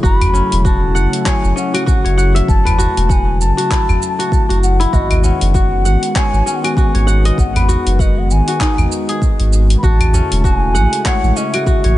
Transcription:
Already playing: C#3 F#3 A3 E4 G#4
0.03 F#1 F#4 B5, kick, shaker
0.21 open hi-hat, udu, claves, shaker
0.33 C#4, udu, shaker
0.52 E1, open hi-hat, shaker
0.65 F#4 A5, kick, shaker
0.95 F#1 F#5, shaker
1.13 open hi-hat, shaker
1.25 C#5 G#5, kick, clap, shaker
1.44 F#1, shaker
1.56 C#4 F#5, shaker
1.74 F#4, open hi-hat, claves, shaker
1.86 F#4, kick, shaker
2.04 F#1 C#5, open hi-hat
2.17 F#5, shaker
2.35 E5, open hi-hat, shaker
2.48 F#1 A5, kick, shaker
2.65 B4, open hi-hat, udu, claves, shaker
2.78 F#4, udu, shaker
2.97 E1, open hi-hat, shaker
3.09 F#5 G#5, kick, shaker
3.41 F#1 A5, shaker
3.57 F#4, open hi-hat, shaker
3.70 E4, kick, clap, shaker
3.88 F#1, udu, claves, shaker
4.02 shaker
4.19 F#4, open hi-hat, shaker
4.32 kick, shaker
4.49 F#1 F#4, open hi-hat
4.63 F#5, shaker
4.80 E4, open hi-hat, shaker
4.93 G#1 D#3 G#3 B3 F#4 D#5, kick, shaker
5.11 open hi-hat, udu, claves, shaker
5.24 C#4 F#5, udu, shaker
5.41 F#1, open hi-hat, shaker
5.54 F#4, kick, shaker
5.85 G#1 F#5, shaker
6.03 open hi-hat, shaker
6.15 C#5 G#5, kick, clap, shaker
6.33 G#1, shaker
6.46 C#4 G#5, shaker
6.55 F#5
6.64 F#4 G#5, open hi-hat, claves, shaker
6.77 F#4, kick, shaker
6.94 G#1 C#5, open hi-hat
7.07 F#5, shaker
7.25 D#5, open hi-hat, shaker
7.38 G#1 F#5, kick, shaker
7.56 B4, open hi-hat, udu, claves, shaker
7.68 F#4, udu, shaker
7.86 F#1, open hi-hat, shaker
7.99 D#5 F#5, kick, shaker
8.19 F#5
8.30 G#1 G#5, shaker
8.48 F#4, open hi-hat, shaker
8.60 D#4, kick, clap, shaker
8.78 G#1, udu, claves, shaker
8.92 shaker
9.09 G#4, open hi-hat, shaker
9.22 kick, shaker
9.40 G#1, open hi-hat
9.53 shaker
9.70 open hi-hat, shaker
9.78 B5
9.83 A1 C#3 G#3 A3 E4 F#4 A5, kick, shaker
10.00 open hi-hat, udu, claves, shaker
10.13 C#4, udu, shaker
10.32 E1, open hi-hat, shaker
10.44 F#4 A5, kick, shaker
10.55 G#5
10.75 A1 F#5, shaker
10.93 open hi-hat, shaker
11.05 C#5 F#5, kick, clap, shaker
11.23 A1, shaker
11.36 C#4 E5, shaker
11.54 F#4, open hi-hat, claves, shaker
11.67 F#4, kick, shaker
11.84 A1 C#5, open hi-hat

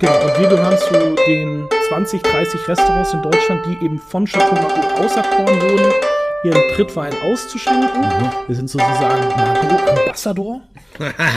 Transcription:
0.03 D3 D5
0.14 D5
0.21 D5
0.28 D5
0.35 D5
0.43 D5
0.50 D5
0.57 D5
0.64 D5
0.71 D5
0.81 D5
0.87 D5
0.94 D5
1.00 D5
1.17 C5
1.71 A4
2.24 A4
2.78 G4
3.32 A4
4.34 G3
4.40 G4
4.47 G4
4.56 G4
4.62 G4
4.69 G4
4.75 G4
4.82 G4
4.89 G4
4.96 G4
5.03 G4
5.11 G4
5.17 G4
5.24 G4
5.31 G4
5.47 C5
5.53 C5
5.60 C5
5.69 C5
5.77 C5
5.84 C5
5.90 C5
6.02 D5
6.52 C3 C5
7.11 A4
7.67 G4
7.73 G4
7.82 G4
7.88 G4
7.94 G4
8.03 G4
8.10 G4
8.19 G4
8.24 G4
8.31 G4
8.78 G3 G4
8.88 G4
8.95 G4
9.01 G4
9.10 G4
9.16 G4
9.22 G4
9.30 G4
9.38 G4
9.46 G4
9.55 G4
9.62 G4
9.70 G4
9.78 G4
9.87 D5
9.96 C5

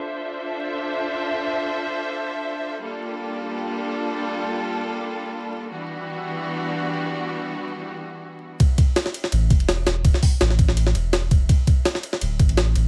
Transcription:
Already playing: D4 F4 A4 C5 E5
2.82 G3 A#3 D4 F4 A4
5.71 E3 G3 B3 D4 F#4
8.60 kick, ride
8.78 kick, ride
8.96 snare, ride
9.06 snare
9.14 ride
9.24 snare
9.32 A1, ride
9.50 E1, kick, ride
9.60 ride
9.69 snare, ride
9.86 E1, snare, ride
10.04 E1, kick, ride
10.14 snare
10.23 kick, open hi-hat
10.41 A1, snare, ride
10.51 snare
10.59 kick, ride
10.69 snare
10.77 ride
10.87 snare
10.95 E1, ride
11.13 snare, ride
11.31 kick, ride
11.49 kick, ride
11.67 kick, ride
11.85 snare, ride
11.95 snare
12.03 ride
12.13 snare
12.21 D1, ride
12.39 A1, kick, ride
12.49 ride
12.57 snare, ride
12.75 A1, ride

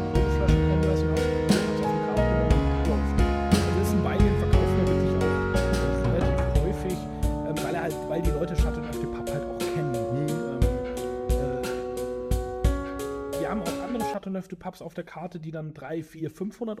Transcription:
Already playing: F#2 D#3 F#3 A#3 D#4 F4 F#4 A#4
0.14 C#2 D#4 F4 A#4, kick, ride
0.48 D#2 D#3 G#3 B3 D#4 A#4, kick, ride
0.83 A#4, ride
1.15 G#3 B3 D#4 A#4, snare, ride
1.49 F#2 D#3 G#3 B3 D#4 A#4, snare, ride
1.83 G#4 G#5, ride
2.17 B1 A#3 B3 D#4 A#4 D#5, ride
2.50 C#2 C#3 G#3 B3 F4 G#4, kick, ride
2.85 G#3, ride
3.17 G#3 B3 F4 G#4, kick, ride
3.51 F2 C#3 G#3 B3 F4 G#4, snare, ride
3.86 G#3, ride
4.18 F1 B3 F4 G#4, kick, ride
4.53 F#1 F#3 A#3 C#4 F#4 G#4, kick, ride
4.87 C#4, ride
5.20 A#3 C#4 F#4 G#4 A#4, ride
5.54 A#1 F#3 A#3 C#4 F#4 G#4 C#5, snare
5.72 snare
5.89 C#4
6.04 mid tom
6.21 B1 C#4 F#4 G#4 C#5, mid tom
6.38 floor tom
6.55 D3, kick, closed hi-hat
6.89 A3, closed hi-hat
7.22 D4, kick, closed hi-hat
7.56 F#4, cross-stick, closed hi-hat
7.90 D4, closed hi-hat
8.24 A4, kick, closed hi-hat
8.58 A#3, kick, closed hi-hat
8.92 F4, closed hi-hat
9.27 C#5, closed hi-hat
9.60 F4, cross-stick, closed hi-hat
9.94 C#5, closed hi-hat
10.28 A#3, closed hi-hat
10.61 B3, kick, closed hi-hat
10.97 F#4, closed hi-hat
11.29 B3, kick, closed hi-hat
11.63 F#4, cross-stick, closed hi-hat
11.97 B3, closed hi-hat
12.31 F#4, kick, closed hi-hat
12.64 C#4, kick, closed hi-hat
12.99 G#4, closed hi-hat
13.32 C#5, cross-stick, closed hi-hat
13.65 C#4, cross-stick, closed hi-hat
14.00 G#4 G#5, closed hi-hat

